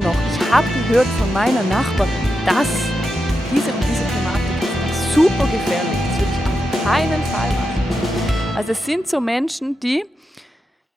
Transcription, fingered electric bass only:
0.14 0.36 A1 medium
0.53 0.96 A1 medium
1.05 1.27 E2 loud
1.71 1.82 C2 loud
1.85 1.96 E2 loud
1.98 2.20 A1 loud
2.24 2.46 A1 medium
2.64 3.07 A1 medium
3.16 3.38 E2 loud
3.82 3.93 E1 loud
3.95 4.06 B1 loud
4.08 4.30 E1 loud
4.35 4.56 E1 loud
4.74 5.18 E1 medium
5.29 5.50 B1 loud
5.93 6.04 G1 loud
6.05 6.16 B1 loud
6.20 6.41 E1 loud
6.46 6.67 E1 loud
6.85 7.28 E1 medium
7.38 7.59 B1 loud
7.78 8.01 B1 medium
8.03 8.26 A1 medium
8.29 8.53 A1 loud

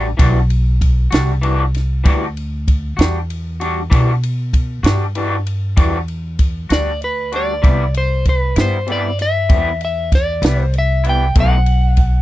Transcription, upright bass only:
0.00 0.16 A1 medium
0.19 1.09 B1 loud
1.12 2.03 C2 loud
2.05 2.96 D2 loud
2.98 3.89 E2 loud
3.91 4.82 B2 loud
4.83 5.74 G2 loud
5.77 6.68 E2 medium
6.70 7.61 D2 medium
7.64 8.54 C2 medium
8.56 9.47 G2 medium
9.49 10.40 E2 medium
10.42 11.32 C2 loud
11.36 12.21 B1 loud

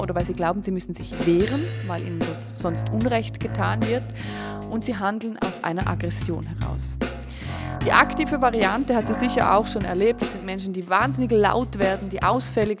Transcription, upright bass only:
0.00 0.17 C2 medium
0.20 0.96 G1 medium
1.00 1.37 G1 medium
1.40 2.57 A1 loud
2.60 3.36 A1 loud
3.41 4.17 A1 medium
4.20 4.96 G#1 loud
5.81 6.61 G#1 loud
6.61 7.37 C2 loud
7.41 7.78 F1 loud
7.81 8.97 G1 loud
9.01 9.77 G1 loud
9.81 10.57 G1 medium
11.00 12.17 C2 loud
12.21 12.68 C2 medium

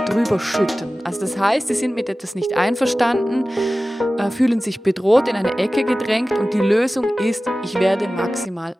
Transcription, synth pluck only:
0.54 0.63 D#5 medium
0.83 0.92 B4 loud
1.12 1.21 G#4 medium
1.26 1.35 B4 medium
1.69 1.78 G#4 medium
1.98 2.07 B4 medium
2.42 2.50 G#4 medium
2.56 2.65 B4 medium
2.85 2.94 B4 medium
3.14 3.22 G4 medium
3.57 3.66 G4 medium
4.00 4.09 A#4 medium
5.45 5.53 B4 medium
5.73 5.82 G#4 medium
5.88 5.97 B4 medium
6.31 6.40 G#4 medium
6.60 6.69 B4 medium
7.03 7.12 G#4 medium
7.18 7.26 B4 medium
7.47 7.55 B4 medium
7.76 7.84 A#4 medium
8.19 8.27 A#4 medium

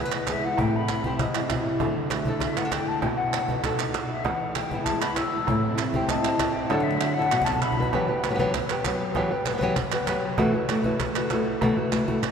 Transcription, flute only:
0.00 0.15 B4 medium
0.13 0.28 D#5 medium
0.30 0.46 E5 medium
0.45 0.61 F#5 medium
0.60 0.78 G5 medium
0.76 1.21 B5 medium
2.43 2.60 E5 medium
2.58 2.74 F#5 medium
2.72 2.89 G5 medium
2.88 3.01 A5 medium
3.01 3.07 G5 medium
3.17 3.60 F#5 medium
4.09 4.26 E5 medium
4.24 4.56 F#5 medium
4.54 4.86 G5 medium
4.84 5.02 A5 medium
5.01 5.17 B5 medium
5.16 5.62 E6 medium
5.94 6.10 G5 medium
6.09 6.54 A5 medium
6.52 6.70 G5 medium
6.69 6.85 F#5 medium
6.83 7.15 E5 medium
7.14 7.46 F#5 loud
7.45 7.63 A5 medium
7.61 7.92 B5 medium

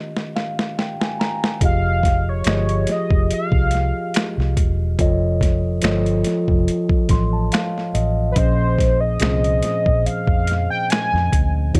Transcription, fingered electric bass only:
1.62 2.42 F1 medium
2.47 2.85 G1 medium
3.11 3.29 F1 medium
3.31 muted fingered electric bass stroke soft
3.52 3.91 C2 medium
4.38 4.55 C2 medium
4.58 4.96 E1 medium
5.00 5.80 F1 medium
5.84 6.22 G1 medium
6.49 6.66 F1 medium
7.10 7.48 A1 medium
7.95 8.33 A1 medium
8.37 9.17 A#1 loud
9.22 9.60 C2 loud
9.87 10.04 A#1 medium
10.06 muted fingered electric bass stroke soft
10.28 10.67 F2 medium
11.13 11.31 F2 medium
11.33 11.71 D2 medium
11.75 11.80 D#2 loud

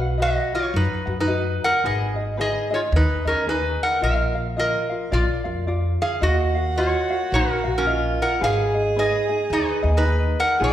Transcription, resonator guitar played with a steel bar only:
0.00 0.16 B4 medium
0.00 0.22 F5 loud
0.22 0.51 F#4 medium
0.22 0.54 D#5 loud
0.55 0.74 F4 medium
0.55 0.76 C#5 medium
0.76 1.16 D#4 medium
0.76 1.19 B4 medium
1.20 1.60 D#4 medium
1.20 1.64 B4 medium
1.64 1.84 A#4 medium
1.64 1.85 F#5 loud
1.86 2.36 G#4 medium
1.86 2.39 D#5 medium
2.41 2.70 G#4 medium
2.41 2.73 D#5 loud
2.74 2.80 F4 medium
2.74 2.79 C#5 medium
2.96 3.25 D#4 medium
2.96 3.27 B4 medium
3.27 3.48 C#4 medium
3.27 3.49 A#4 medium
3.49 3.80 D#4 medium
3.49 3.82 B4 medium
3.83 4.02 A#4 medium
3.83 4.03 F#5 medium
4.04 4.54 A#4 medium
4.04 4.59 F5 medium
4.59 5.10 A#4 medium
4.59 5.15 D#5 medium
5.13 5.64 F4 medium
5.13 5.64 D5 medium
6.02 6.21 G#4 medium
6.02 6.23 F5 medium
6.23 6.74 F#4 medium
6.23 6.77 D#5 medium
6.77 7.28 F4 medium
6.77 7.34 C#5 medium
7.34 7.74 D#4 medium
7.34 7.76 A#4 medium
7.78 8.18 C#4 medium
7.78 8.21 A#4 medium
8.22 8.41 A#4 medium
8.22 8.43 F#5 medium
8.44 8.94 G#4 medium
8.44 8.99 F5 loud
8.99 9.48 G#4 medium
8.99 9.54 D#5 medium
9.53 9.93 D#4 medium
9.53 9.96 B4 loud
9.97 10.37 D#4 medium
9.97 10.41 B4 medium
10.40 10.59 A#4 medium
10.40 10.62 F#5 loud
10.64 10.73 G#4 medium
10.64 10.73 D#5 medium

